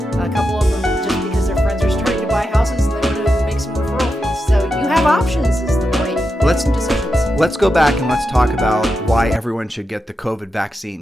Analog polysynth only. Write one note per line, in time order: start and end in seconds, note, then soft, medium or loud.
0.00 0.40 B3 medium
0.00 0.40 C#4 medium
0.00 0.40 A4 medium
0.61 0.78 E4 medium
0.61 0.78 F#4 medium
0.61 0.78 A4 medium
0.85 1.54 E4 medium
0.85 1.54 F#4 medium
0.85 1.54 A4 medium
1.82 2.33 E4 medium
1.82 2.33 F#4 medium
1.82 2.33 A4 medium
2.55 2.72 E4 medium
2.55 2.72 G#4 medium
2.55 2.72 C#5 medium
2.79 3.47 E4 medium
2.79 3.47 G#4 medium
2.79 3.47 C#5 medium
3.76 4.27 E4 medium
3.76 4.27 G#4 medium
3.76 4.27 C#5 medium
4.48 4.65 E4 medium
4.48 4.65 F#4 medium
4.48 4.65 B4 medium
4.72 5.41 E4 medium
4.72 5.41 F#4 medium
4.72 5.41 C#5 medium
5.69 6.20 E4 medium
5.69 6.20 F#4 medium
5.69 6.20 B4 medium
6.42 6.59 C#4 medium
6.42 6.59 A4 medium
6.42 6.59 B4 medium
6.66 7.34 C#4 medium
6.66 7.34 A4 medium
6.66 7.34 B4 medium
7.63 8.14 C#4 medium
7.63 8.14 A4 medium
7.63 8.14 B4 medium
8.35 8.52 E4 medium
8.35 8.52 F#4 medium
8.35 8.52 A4 medium
8.59 9.28 E4 medium
8.59 9.28 F#4 medium
8.59 9.28 A4 medium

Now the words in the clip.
A couple of them just because their friends are starting to buy houses and they want to make some referral fees. So you have options, is the point. Make Let's- some decisions. Let's go back and let's talk about why everyone should get the COVID vaccine.